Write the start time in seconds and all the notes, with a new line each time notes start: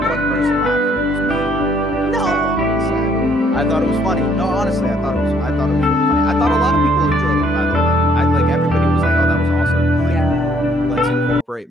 0.00 G1 G3 B3 D4 B4
0.31 D4
0.51 A4
0.64 B3 B4
0.95 G1 D4
1.28 G1 E4 G4
1.60 G1 D4
1.92 G1 D4
2.25 G1 E4 F#4
2.57 A1 A3 C4 E4 G4
2.89 E4
3.21 C4
3.53 A1 D4
3.85 A1 E4
4.18 A1 D4
4.50 A1 D4
4.83 A1 E4
5.14 D2 D3 D4 A4
5.48 D4
5.80 C4 A4
6.11 D2 D4
6.43 D2 E4 C5
6.75 D2 D4
7.07 D2 D4
7.12 D5
7.40 D2 E4 B4
7.72 E2 B2 E3 D4 A4
8.05 D4
8.38 B3
8.69 E2 D4 G4
9.02 E2 E4 B4
9.34 E2 D4
9.66 E2 D4
9.99 E2 E4
10.31 G1 D4 G4
10.63 D4
10.96 B3 B4
11.28 G1 D4